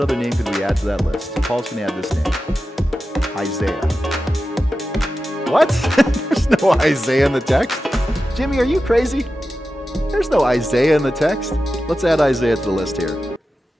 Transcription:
Already playing: ambient pad E4 A4 C#5
0.02 kick
0.09 clean electric guitar E4 F#4 G#4 A4 C#5, closed hi-hat
0.24 closed hi-hat
0.32 kick, open hi-hat
0.46 clean electric guitar E4 F#4 G#4 A4 C#5, closed hi-hat
0.54 clap, closed hi-hat
0.69 fm bass A1, kick
0.76 open hi-hat
0.99 fm bass D#1, ambient pad D#4, kick, closed hi-hat
1.14 high bongo
1.20 ambient pad G#4, open hi-hat
1.36 fm bass A#1, finger snap
1.44 clap, closed hi-hat
1.59 closed hi-hat
1.66 finger snap, open hi-hat
1.88 clean electric guitar D#4 F4 F#4 A#4 C#5, closed hi-hat
2.03 finger snap, closed hi-hat, high bongo
2.11 fm bass D#2, kick, open hi-hat
2.25 fm bass A#1, clean electric guitar D#4 F4 F#4 A#4 C#5, closed hi-hat
2.33 clap, closed hi-hat
2.48 fm bass D#1
2.56 open hi-hat
2.78 fm bass D#1, kick, closed hi-hat
2.93 high bongo
3.00 open hi-hat
3.15 fm bass A#1, finger snap
3.23 clap, closed hi-hat
3.38 open hi-hat
3.45 open hi-hat
3.60 kick
3.67 clean electric guitar D#4 F4 F#4 A#4 C#5, closed hi-hat
3.82 fm bass D#2, closed hi-hat
3.90 kick, open hi-hat
4.04 clean electric guitar D#4 F4 F#4 A#4 C#5, closed hi-hat
4.12 clap, closed hi-hat
4.27 kick
4.35 open hi-hat
4.57 fm bass A#1, kick, closed hi-hat
4.72 high bongo
4.80 open hi-hat
4.94 fm bass F1, finger snap
5.02 clap, closed hi-hat
5.17 closed hi-hat
5.24 open hi-hat
5.46 clean electric guitar C#4 F4 G#4 A#4 C5, closed hi-hat
5.62 finger snap, closed hi-hat, high bongo
5.69 fm bass A#2, kick, open hi-hat
5.83 fm bass F2, clean electric guitar C#4 F4 G#4 A#4 C5, closed hi-hat
5.92 clap, closed hi-hat
6.06 fm bass A#1
6.14 open hi-hat
6.36 fm bass F#1, ambient pad E4, kick, closed hi-hat
6.51 high bongo
6.59 open hi-hat
6.63 ambient pad A4
6.73 fm bass C#2, finger snap
6.81 clap, closed hi-hat
6.96 open hi-hat
7.03 finger snap, open hi-hat
7.18 kick
7.25 clean electric guitar E4 F#4 G#4 A4 C#5, closed hi-hat
7.41 closed hi-hat
7.48 clean electric guitar E4 F#4 G#4 A4 C#5, kick, open hi-hat
7.63 closed hi-hat
7.71 clap, closed hi-hat
7.85 clean electric guitar E4 F#4 G#4 A4 B4
7.93 fm bass F#1, clean electric guitar E4 F#4 G#4 A4 C#5, clap, open hi-hat
8.08 fm bass F#1
8.15 fm bass D#1, ambient pad D#4, closed hi-hat, tambourine, impact
8.30 tambourine
8.52 ambient pad G#4, tambourine
8.60 closed hi-hat, tambourine
8.75 closed hi-hat, tambourine
8.98 tambourine
9.05 closed hi-hat, tambourine
9.20 closed hi-hat, tambourine
9.42 closed hi-hat, tambourine
9.50 closed hi-hat, tambourine
9.65 tambourine
9.87 tambourine
9.95 fm bass D#1, closed hi-hat, tambourine
10.10 tambourine
10.32 tambourine
10.39 closed hi-hat, tambourine
10.54 closed hi-hat, tambourine
10.77 tambourine
10.84 closed hi-hat, tambourine
10.99 closed hi-hat, tambourine
11.21 closed hi-hat, tambourine
11.29 closed hi-hat, tambourine
11.44 tambourine
11.51 fm bass A#1
11.66 tambourine
11.73 nylon-string guitar G#4, closed hi-hat, tambourine, riser
11.89 tambourine
12.11 nylon-string guitar G4, tambourine
12.19 closed hi-hat, tambourine
12.33 closed hi-hat, tambourine
12.41 nylon-string guitar G#4
12.56 tambourine
12.63 closed hi-hat, tambourine
12.78 closed hi-hat, tambourine
12.86 nylon-string guitar G#4
13.00 closed hi-hat, tambourine
13.08 closed hi-hat, tambourine
13.23 tambourine
13.30 nylon-string guitar G#4

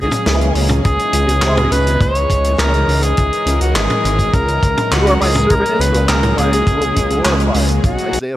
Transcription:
Already playing: detuned saw bass C#2, analog synth pad F#3 G#3 A#3 C#4 G#4, tenor saxophone G#4
0.11 closed hi-hat, mid tom
0.26 detuned saw bass C#2, snare, closed hi-hat
0.41 closed hi-hat
0.55 detuned saw bass C#2, open hi-hat
0.69 closed hi-hat, mid tom
0.84 detuned saw bass C#2, analog synth pad E3 G#3 D#4, tenor saxophone G#4, kick, closed hi-hat
0.99 closed hi-hat
1.13 detuned saw bass C#2, closed hi-hat
1.28 detuned saw bass C#2, closed hi-hat
1.42 detuned saw bass C#2, snare, clap, closed hi-hat
1.57 closed hi-hat, mid tom
1.71 detuned saw bass C#2, tenor saxophone B4, closed hi-hat
1.87 closed hi-hat
2.00 detuned saw bass C#2, tenor saxophone C#5, kick, closed hi-hat
2.15 closed hi-hat
2.30 detuned saw bass C#2, kick, closed hi-hat
2.44 closed hi-hat
2.58 detuned saw bass C#2, tenor saxophone A#4, snare, clap, closed hi-hat
2.74 closed hi-hat
2.88 detuned saw bass C#2, open hi-hat
3.03 tenor saxophone G#4, closed hi-hat
3.17 detuned saw bass C#2, analog synth pad A#4, kick, closed hi-hat
3.33 closed hi-hat
3.46 detuned saw bass C#2, closed hi-hat
3.61 detuned saw bass C#2, tenor saxophone F#4, closed hi-hat
3.75 detuned saw bass G#1, tenor saxophone G#4, snare, clap, closed hi-hat
3.90 closed hi-hat, mid tom
4.05 detuned saw bass G#1, closed hi-hat
4.19 kick, closed hi-hat
4.33 detuned saw bass C#2, tenor saxophone A#4, kick, closed hi-hat
4.48 closed hi-hat
4.63 detuned saw bass C#2, kick, closed hi-hat
4.77 closed hi-hat, mid tom
4.92 detuned saw bass C#2, tenor saxophone F#4, snare, clap, closed hi-hat
5.07 closed hi-hat
5.21 detuned saw bass C#2, tenor saxophone G#4, open hi-hat
5.35 closed hi-hat, mid tom
5.50 detuned saw bass C#2, analog synth pad F#3 A#3 C#4 G#4, tenor saxophone A#4, kick, closed hi-hat
5.66 closed hi-hat
5.80 detuned saw bass C#2, tenor saxophone B4, closed hi-hat
5.94 detuned saw bass C#2, closed hi-hat
6.08 detuned saw bass C#2, tenor saxophone A#4, snare, clap, closed hi-hat
6.23 closed hi-hat, mid tom
6.38 detuned saw bass C#2, tenor saxophone G#4, closed hi-hat
6.53 closed hi-hat
6.67 detuned saw bass C#2, kick, closed hi-hat
6.81 closed hi-hat
6.96 detuned saw bass C#2, kick, closed hi-hat
7.10 closed hi-hat
7.25 detuned saw bass C#2, snare, clap, closed hi-hat
7.40 closed hi-hat
7.54 detuned saw bass C#2, open hi-hat
7.69 closed hi-hat
7.83 detuned saw bass B1, analog synth pad B3 D#4, tenor saxophone F#4, kick, closed hi-hat
7.98 closed hi-hat
8.12 detuned saw bass B1, closed hi-hat

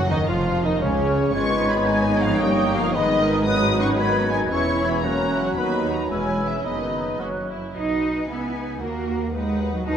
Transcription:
Already playing: clarinet F#4
0.09 cello section D#2, viola section D#3, french horn section D#3, bassoon D#3, violin section D#4 D#5, cor anglais D#4, clarinet D#4, flute section D#5
0.27 double bass section F1, cello section F2, viola section F3, french horn section F3, bassoon F3, cor anglais F4, violin section F4 F5, clarinet F4, flute section F5
0.63 cello section D#2, french horn section D#3, viola section D#3, bassoon D#3, clarinet D#4, cor anglais D#4, violin section D#4 D#5, flute section D#5
0.81 double bass section C#2, cello section C#2, french horn section C#3, viola section C#3, bassoon C#3, cor anglais C#4, violin section C#4 C#5, clarinet C#4, flute section C#5
1.33 double bass section G#1, cello section G#2, violin section G#3 B4 C#6, bassoon G#3, viola section B3 D#4, french horn section C#4, clarinet F4, cor anglais C#5, flute section G#6
1.48 violin section B3
1.62 violin section D#4
1.70 french horn section B3, violin section B5
1.74 violin section G#4
1.87 french horn section G#3, clarinet D#4, violin section D#4 G#5
2.02 violin section B3
2.15 violin section G#3
2.23 french horn section F3, violin section F5
2.28 violin section B3
2.40 double bass section G1, cello section G2, french horn section G3, viola section A#3, bassoon A#3, violin section C#4 C#5 G5, flute section D#6
2.54 violin section D#4
2.68 violin section G4
2.76 french horn section F3, violin section F5
2.82 violin section A#4
2.93 double bass section G#1, cello section G#2, french horn section D#3, bassoon G#3, violin section G#3 B4 D#5, viola section B3, clarinet D#4, cor anglais B4, flute section D#6
3.08 violin section B3
3.21 violin section D#4, cor anglais A#4
3.35 violin section G#4
3.46 viola section F#3 D#4, bassoon F#3, violin section B3 D#6, french horn section D#4, cor anglais B4, flute section F#6
3.61 violin section D#4
3.74 violin section F#4
3.80 french horn section C#4, violin section C#6
3.88 violin section G#4
3.97 bassoon D#3, french horn section B3, clarinet F#4, violin section F#4 B5, flute section G#6
4.12 violin section D#4
4.26 violin section B3
4.32 french horn section G#3, violin section G#5
4.38 violin section D#4
4.50 double bass section E1, cello section E2, viola section E3 E4, bassoon E3, violin section G#3 C#5 C#6, french horn section C#4, clarinet E4, cor anglais C#5, flute section G#6
4.65 violin section C#4
4.78 violin section E4
4.86 french horn section B3, violin section B5
4.92 violin section G#4
5.03 bassoon F#3, viola section F#3 C#4, french horn section A#3, violin section A#3 A#5, clarinet C#4, cor anglais C#5, flute section F#6
5.19 violin section C#4
5.32 violin section E4
5.40 french horn section F#3, violin section F#5
5.44 violin section F#4
5.56 cello section D#2, double bass section D#2, viola section F#3 D#4, french horn section B3, clarinet D#4, violin section F#4 B4 B5, cor anglais B4, flute section F#6
5.92 french horn section A#3, violin section A#5
6.09 double bass section E1, cello section E2, french horn section G#3, viola section G#3 C#4, clarinet C#4, violin section E4 B4 G#5, cor anglais B4, flute section E6
6.46 french horn section E3, violin section E5
6.65 double bass section F#1, cello section F#2, french horn section D#3, viola section F#3 B3, bassoon G#3, clarinet B3, violin section D#4 B4 D#5, cor anglais B4, flute section D#6
7.20 double bass section F#1, cello section F#2, viola section F#3 C#4, bassoon F#3, clarinet A#3, violin section F#4, cor anglais C#5, flute section F#6
7.48 violin section E4
7.74 double bass section B1, cello section D#4, viola section F#4, violin section B4 D#5
8.28 double bass section C#2, cello section B3, viola section E4, violin section G#5
8.55 viola section D#4
8.81 double bass section D#2, cello section A#3, viola section F#4, violin section A#4 F#5
9.08 viola section F#4
9.33 cello section G#3, viola section D#4, violin section B4 F#5
9.73 cello section F#3
9.86 double bass section D#2, cello section D#4, viola section F#4, violin section B4 A5

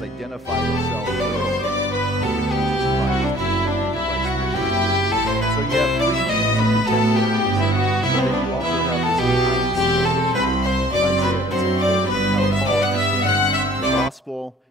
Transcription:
Already playing: double bass section C2, harpsichord C3 B3 B4, cello section C3, viola section F#3, violin section B3 B4, violin D#5
0.47 double bass section E1, cello section E2, harpsichord E2, viola section B3, violin G4, violin section G4 G5
0.75 violin section A4 A5, violin A4
1.04 double bass section F#1, cello section F#2, harpsichord F#2 B3 G4, viola section B3, violin section B4 B5, violin B4
1.20 violin D5, violin section D5 D6
1.34 violin C5, violin section C5 C6
1.64 double bass section G1, harpsichord G2, cello section G2, viola section B3, violin D5, violin section D5 D6
1.93 violin B4, violin section B4 B5
2.22 harpsichord D2 B3 G4, double bass section D2, cello section D2, violin section A4 A5, violin A4
2.50 violin section G4 G5, violin G4
2.79 double bass section C2, harpsichord C3, cello section C3, viola section E4
3.09 violin section F#4 F#5, violin F#4
3.23 violin section D4 D5, violin D4
3.36 double bass section F#1, harpsichord F#2 C4 E4, cello section F#2, violin E4, violin section E4 E5, viola section E4
3.66 violin section D4 D5, violin D4
3.96 harpsichord C2, double bass section C2, cello section C2, violin section E4 E5, violin E4, viola section E4
4.25 violin F#4, violin section F#4 F#5
4.54 double bass section F#1, harpsichord F#2 C4 E4, cello section F#2, viola section E4, violin G4, violin section G4 G5
5.12 double bass section A1, harpsichord A2, cello section A2, viola section E4, violin A4, violin section A4 A5
5.27 violin C5, violin section C5 C6
5.42 violin B4, violin section B4 B5
5.70 double bass section C2, harpsichord C3 C4 E4, cello section C3, viola section E4, violin section C5 C6, violin C5
6.00 violin D5, violin section D5 D6
6.14 violin E5, violin section E5 E6
6.29 double bass section A1, cello section A2, harpsichord A2, viola section B3, violin section D#5 D#6, violin D#5
6.58 violin B4, violin section B4 B5
6.86 double bass section A2, harpsichord A3 B3 F#4, cello section A3, viola section B3, violin A4, violin section A4 A5
7.15 violin G4, violin section G4 G5
7.45 double bass section G1, cello section G2, harpsichord G2, viola section B3
7.60 violin section E4 E5, violin E4
7.74 violin section F#4 F#5, violin F#4
8.02 double bass section C2, cello section C3, harpsichord C3 B3 E4, viola section B3, violin section E4 E5, violin E4
8.18 violin section C4 C5, violin C4
8.32 violin section D4 D5, violin D4
8.60 double bass section E2, cello section E3, harpsichord E3, viola section B3, violin E4, violin section E4 E5
8.89 violin F#4, violin section F#4 F#5
9.03 violin A4, violin section A4 A5
9.18 double bass section B1, cello section B2, harpsichord B2 B3 E4, viola section B3, violin G4, violin section G4 G5
9.76 double bass section E1, cello section E2, harpsichord E2, viola section C4, violin section G4 G5, violin G4
10.05 violin A4, violin section A4 A5
10.34 double bass section C2, cello section C2, harpsichord C2 C4 E4, violin B4, violin section B4 B5
10.63 violin C5, violin section C5 C6
10.92 double bass section F#1, cello section F#2, harpsichord F#2, viola section C4, violin D5, violin section D5 D6
11.22 violin B4, violin section B4 B5
11.51 double bass section F#2, cello section F#3, harpsichord F#3 A3 C4 D4, viola section C4, violin C5, violin section C5 C6
11.80 violin D5, violin section D5 D6
12.08 double bass section G1, harpsichord G2, cello section G2, viola section B3, violin section B4 B5, violin B4
12.37 violin section C5 C6, violin C5
12.52 violin section E5 E6, violin E5
12.66 double bass section G2, harpsichord G3 B3 D4, cello section G3, viola section B3, violin section D5 D6, violin D5
12.81 violin section F#5 F#6, violin F#5
12.95 violin section E5 E6, violin E5
13.24 double bass section G1, harpsichord G2, cello section G2, viola section C4, violin section F#5 F#6, violin F#5
13.54 violin section E5 E6, violin E5
13.82 double bass section C2, cello section C3, harpsichord C3 A3 C4 E4, violin D5, violin section D5 D6
13.97 violin section B4 B5, violin B4

